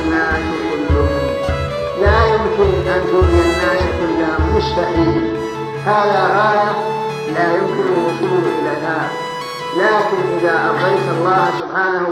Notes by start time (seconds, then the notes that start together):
Already playing: G#4 G#5
0.02 F#3 E4 G#4
0.12 F#4 F#5, bodhran
0.21 F#3 E4 G#4
0.30 B2 F#3 E4 G#4 B5, bodhran
0.35 G#5
0.51 B2 F#3 E4 G#4
0.60 F#3 E4 G#4
0.70 B4 B5, bodhran
0.79 F#3 E4 G#4
0.88 C#3 G#3 E4 B4 C#5 C#6, bodhran
1.05 C#3 D6, bodhran
1.10 G#3 E4 B4 C#6
1.17 G#3 E4 B4
1.25 B5
1.29 C#6, bodhran
1.37 G#3 E4 B4
1.43 F#5
1.47 C#3 G#3 E4 B4 E5 F#6, bodhran
1.52 E6
1.68 C#3 G#3 E4 B4 D5 D6, bodhran
1.78 G#3 E4 B4
1.87 C#5 C#6, bodhran
1.97 G#3 E4 B4
2.06 C#3 F#3 A3 A4 B4 B5, bodhran
2.26 C#3 F#3 A3 A4 A5, bodhran
2.34 F#3 A3 A4
2.46 B4 B5, bodhran
2.53 F#3 A3 A4
2.62 C#3 F#3 A3 A4 C#5 C#6, bodhran
2.84 C#3 F#3 A3 A4 C#5, bodhran
2.93 F#3 A3 A4
3.02 C#5 C#6, bodhran
3.11 F#3 A3 A4
3.21 B2 G#3 E4 G#4 E5 E6, bodhran
3.41 B2 G#3 E4 G#4, bodhran
3.51 G#3 E4 G#4
3.61 C#5 C#6, bodhran
3.71 G#3 E4 G#4
3.80 B2 G#3 E4 G#4 B4 B5, bodhran
4.00 B2 G#3 E4 G#4 A4, bodhran
4.09 G#3 E4 G#4
4.18 G#4 G#5, bodhran
4.28 G#3 E4 G#4
4.37 C#3 A3 E4 A4 A5, bodhran
4.56 C#3 A3 E4 A4
4.65 A3 E4 A4
4.77 bodhran
4.85 A3 E4 A4
4.94 C#3 A3 E4 A4, bodhran
5.15 C#3 A3 E4 A4, bodhran
5.24 A3 E4 A4
5.35 B5, bodhran
5.43 A3 E4 A4
5.53 C#3 A3 E4 A4 A5
5.63 A3 E4 A4
5.72 C#3 A3 E4 A4 G#5
5.91 C#3 A3 E4 A4 A5
6.11 C#3 A3 E4 A4 A5
6.21 A3 E4 A4
6.31 C#3 A3 E4 A4 G#5
6.49 C#3 A3 E4 A4 F#5
6.68 D3 F#3 A3 A4 A5
6.77 F#3 A3 A4
6.88 D3 F#3 A3 A4
7.07 D3 F#3 A3 A4 G#5
7.26 D3 F#3 A3 A4 F#5
7.37 F#3 A3 A4
7.47 D3 F#3 A3 A4 A5
7.67 D3 F#3 A3 A4 B5
7.85 C#3 A3 E4 B4 A5
7.96 A3 E4 B4
8.05 C#3 A3 E4 B4 G#5
8.24 C#3 A3 E4 B4 A5
8.43 C#3 A3 E4 B4 A5
8.53 A3 E4 B4
8.63 C#3 A3 E4 B4 G#5
8.82 C#3 A3 E4 B4 A5
9.01 E3 G#3 E4 B4 B5
9.10 G#3 E4 B4
9.20 E3 G#3 E4 B4
9.39 E3 G#3 E4 B4 C#6
9.59 E3 G#3 E4 B4 B5
9.69 G#3 E4 B4
9.79 E3 G#3 E4 B4
9.98 E3 G#3 E4 B4 B5
10.16 C#3 A3 E4 A4 A5
10.26 A3 E4 A4
10.36 C#3 A3 E4 A4 G#5
10.55 C#3 A3 E4 A4 A5
10.74 C#3 A3 E4 A4 A5
10.84 A3 E4 A4
10.93 C#3 A3 E4 A4 G#5
11.13 C#3 A3 E4 A4 F#5
11.31 B2 D3 B3 F#4 A5
11.41 D3 B3 F#4
11.45 B5
11.52 B2 D3 B3 F#4